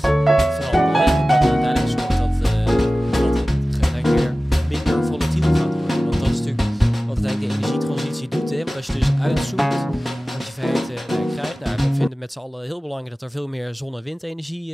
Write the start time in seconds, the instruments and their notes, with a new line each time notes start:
0.04 upright bass D2, grand piano A4 C#5, brush sweep, kick, snare
0.27 grand piano C#5 E5
0.38 upright bass E2, kick, snare, hi-hat pedal
0.61 snare
0.72 upright bass F#2, grand piano E3 G#3 C#4 F#4 F#5, brush sweep, kick, snare
0.77 grand piano D5
0.95 grand piano G#5
0.99 grand piano E5
1.06 upright bass D2, kick, snare, hi-hat pedal
1.29 grand piano D#5 F#5, snare
1.41 upright bass C2, grand piano D#3 A#3 C4 F#4, brush sweep, kick, snare
1.63 muted upright bass stroke
1.75 upright bass A#1, kick, snare, hi-hat pedal
1.98 muted upright bass stroke, snare
2.10 upright bass F1, brush sweep, kick, snare
2.44 upright bass A1, kick, snare, hi-hat pedal
2.66 grand piano F3 A#3 C#4 G#4, snare
2.78 upright bass A#1, brush sweep, kick, snare
3.13 upright bass B1, grand piano F3 A#3 C#4 G#4, kick, snare, hi-hat pedal
3.35 snare
3.48 upright bass C#2, brush sweep, kick, snare
3.82 upright bass D#2, kick, snare, hi-hat pedal
4.04 grand piano D#3 A#3 B3 F4, snare
4.17 upright bass C#2, brush sweep, kick, snare
4.52 upright bass D#2, kick, snare, hi-hat pedal
4.74 snare
4.86 upright bass F2, grand piano D#3 A#3 B3 F4, brush sweep, kick, snare
5.20 upright bass D#2, kick, snare, hi-hat pedal
5.42 grand piano D#3 F#3 C#4 F4, snare
5.55 brush sweep, snare
5.89 grand piano D#3 F#3 A#3 C#4 F4, snare
6.12 upright bass F#2, snare
6.25 upright bass A#2, brush sweep, snare
6.59 upright bass G#2, snare
6.80 upright bass A#2, snare
6.93 brush sweep, snare
7.17 upright bass G#2
7.28 snare
7.50 snare
7.63 grand piano D#3 A#3 B3 C#4 G4, brush sweep, snare
7.98 snare
8.32 grand piano D#3 G#3 A#3 B3 F#4, brush sweep, snare
8.67 snare
8.89 upright bass A#2, snare
9.02 upright bass C#3, brush sweep, snare
9.24 grand piano D#3 G#3 A#3 B3 D#4
9.36 upright bass B2, snare
9.58 upright bass C#3, snare
9.71 grand piano E3 G#3 B3 C#4 G#4, brush sweep, snare
9.93 upright bass B2
10.06 snare
10.27 snare
10.40 brush sweep, snare
10.62 grand piano E3 G3 A#3 C#4 E4
10.75 snare
10.97 snare
11.09 grand piano D#3 F#3 A#3 B3 F#4, brush sweep, snare
11.44 snare
11.66 upright bass A#2, snare
11.78 upright bass C#3, brush sweep, snare
12.00 grand piano D#3 F#3 A#3 B3 F#4